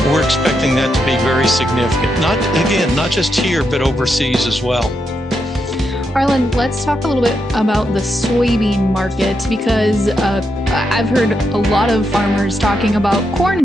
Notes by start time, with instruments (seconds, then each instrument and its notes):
Already playing: harmonica C5
0.00 fingered electric bass G1, steel-string acoustic guitar G2 E3 G3 C4 E4 G4, tonewheel organ G4 C5 E5 C6, overdriven electric guitar C5
0.11 steel-string acoustic guitar G3 C4 E4 G4
0.21 fingered electric bass G1, steel-string acoustic guitar G3 C4, harmonica E5, kick, snare, closed hi-hat, shaker
0.26 steel-string acoustic guitar E4 G4
0.36 steel-string acoustic guitar G3 C4 E4 G4
0.45 fingered electric bass G1, steel-string acoustic guitar G2 E3 G3 C4, snare, closed hi-hat, shaker
0.49 steel-string acoustic guitar E4 G4
0.69 fingered electric bass G1, steel-string acoustic guitar G3, closed hi-hat, shaker
0.73 steel-string acoustic guitar C4 E4 G4, harmonica D5
0.83 steel-string acoustic guitar G3 C4 E4 G4
0.94 fingered electric bass F1, steel-string acoustic guitar F3 C4, overdriven electric guitar A3, tonewheel organ A4 F5, harmonica C5, kick, closed hi-hat, shaker
0.98 steel-string acoustic guitar F4 A4
1.19 closed hi-hat, shaker
1.42 steel-string acoustic guitar F3 C4 F4 A4, harmonica A4, snare, closed hi-hat, shaker
1.68 steel-string acoustic guitar F3 C4 F4 A4, closed hi-hat, shaker
1.81 snare
1.90 fingered electric bass G1, steel-string acoustic guitar G2 D3 G3 B3 D4 B4, tonewheel organ B4 D5 G5 D6, harmonica B4, kick, closed hi-hat, shaker
2.04 steel-string acoustic guitar G3 B3 D4 B4, kick
2.15 fingered electric bass G1, steel-string acoustic guitar G3 B3 D4 B4, kick, closed hi-hat
2.28 steel-string acoustic guitar G3 B3 D4 B4, kick
2.40 fingered electric bass G1, steel-string acoustic guitar G2 D3 G3 B3 D4 B4, snare, shaker
2.53 snare
2.64 fingered electric bass G1, steel-string acoustic guitar G3 B3 D4 B4, snare, shaker
2.76 steel-string acoustic guitar G3 B3 D4 B4, snare
2.88 fingered electric bass G1, steel-string acoustic guitar G2 D3 G3 B3 D4 B4, kick, crash
3.12 steel-string acoustic guitar G3 B3 D4 B4, closed hi-hat
3.36 steel-string acoustic guitar G2 D3 G3 B3 D4 B4, snare, closed hi-hat
3.60 steel-string acoustic guitar G3 B3 D4 B4, kick, closed hi-hat
3.73 steel-string acoustic guitar G3 B3 D4 B4
3.85 fingered electric bass D2, kick, closed hi-hat
3.98 steel-string acoustic guitar G3 B3 D4 B4
4.10 fingered electric bass G1, steel-string acoustic guitar G3 B3 D4 B4, closed hi-hat
4.34 steel-string acoustic guitar G2 D3 G3 B3 D4 B4, snare, closed hi-hat
4.46 steel-string acoustic guitar G3 B3 D4 B4
4.58 closed hi-hat
4.71 steel-string acoustic guitar G3 B3 D4 B4
4.82 fingered electric bass F1, steel-string acoustic guitar F3 C4 F4 A4, kick, closed hi-hat
5.06 steel-string acoustic guitar F3 C4 F4 A4, closed hi-hat
5.31 steel-string acoustic guitar F3 C4 F4 A4, snare, closed hi-hat
5.55 steel-string acoustic guitar F3 C4 F4 A4, kick, closed hi-hat
5.67 steel-string acoustic guitar C4 F4 A4
5.79 fingered electric bass C2, kick, closed hi-hat
5.92 steel-string acoustic guitar C4 F4 A4
6.03 fingered electric bass F#1, steel-string acoustic guitar F3 C4 F4 A4, closed hi-hat
6.28 steel-string acoustic guitar F3 C4 F4 A4, snare, closed hi-hat
6.41 steel-string acoustic guitar C4 F4 A4
6.52 fingered electric bass G1, steel-string acoustic guitar G2 D3 G3 B3 D4 G4, kick, closed hi-hat
6.77 closed hi-hat
7.02 steel-string acoustic guitar G3 B3 D4 G4, closed hi-hat
7.25 steel-string acoustic guitar G2 D3 G3 B3 D4 G4, snare, closed hi-hat
7.48 steel-string acoustic guitar G3 B3 D4 G4, kick, closed hi-hat
7.60 steel-string acoustic guitar G3 B3 D4 G4
7.75 fingered electric bass D2, kick, closed hi-hat
7.85 steel-string acoustic guitar G3 B3 D4 G4
7.97 fingered electric bass B1, steel-string acoustic guitar G3 B3 D4 G4, closed hi-hat
8.22 steel-string acoustic guitar G2 D3 G3 B3 D4 G4, snare, closed hi-hat
8.35 steel-string acoustic guitar G3 B3 D4 G4
8.46 fingered electric bass C2, steel-string acoustic guitar C3 G3 C4 E4 G4, kick, closed hi-hat
8.72 closed hi-hat
8.96 steel-string acoustic guitar G3 C4 E4 G4, closed hi-hat
9.19 steel-string acoustic guitar C3 G3 C4 E4 G4, snare, closed hi-hat
9.43 steel-string acoustic guitar G3 C4 E4 G4, kick, closed hi-hat
9.57 steel-string acoustic guitar C4 E4 G4
9.69 fingered electric bass G2, kick, closed hi-hat
9.80 steel-string acoustic guitar C4 E4 G4
9.93 fingered electric bass C2, steel-string acoustic guitar G3 C4 E4 G4, closed hi-hat
10.06 snare
10.17 steel-string acoustic guitar C3 G3 C4 E4 G4, snare, closed hi-hat
10.31 steel-string acoustic guitar C4 E4 G4
10.42 closed hi-hat
10.55 steel-string acoustic guitar C4 E4 G4
10.67 fingered electric bass G1, steel-string acoustic guitar G2 D3 G3 B3 D4 G4, kick, closed hi-hat
10.91 steel-string acoustic guitar G3 B3 D4 G4, closed hi-hat
11.15 steel-string acoustic guitar G2 D3 G3 B3 D4 G4, snare, closed hi-hat
11.40 steel-string acoustic guitar G3 B3 D4 G4, kick, closed hi-hat
11.53 steel-string acoustic guitar G3 B3 D4 G4
11.64 fingered electric bass D2, overdriven electric guitar G3 B3 D4, kick, closed hi-hat
11.77 steel-string acoustic guitar G3 B3 D4 G4
11.89 fingered electric bass G1, steel-string acoustic guitar G3 B3 D4 G4, closed hi-hat
12.02 snare
12.13 steel-string acoustic guitar G2 D3 G3 B3 D4 G4, snare, closed hi-hat
12.24 steel-string acoustic guitar G3 B3 D4 G4
12.38 overdriven electric guitar G3 D4, closed hi-hat
12.50 steel-string acoustic guitar G3 B3 D4 G4
12.62 fingered electric bass F1, steel-string acoustic guitar F3 C4 F4 A4, overdriven electric guitar A3, kick, closed hi-hat
12.85 steel-string acoustic guitar F3 C4 F4 A4, overdriven electric guitar A3, closed hi-hat
13.10 steel-string acoustic guitar F3 C4 F4 A4, overdriven electric guitar A3, snare, closed hi-hat
13.35 steel-string acoustic guitar F3 C4 F4 A4, overdriven electric guitar A3, kick, closed hi-hat
13.46 steel-string acoustic guitar C4 F4 A4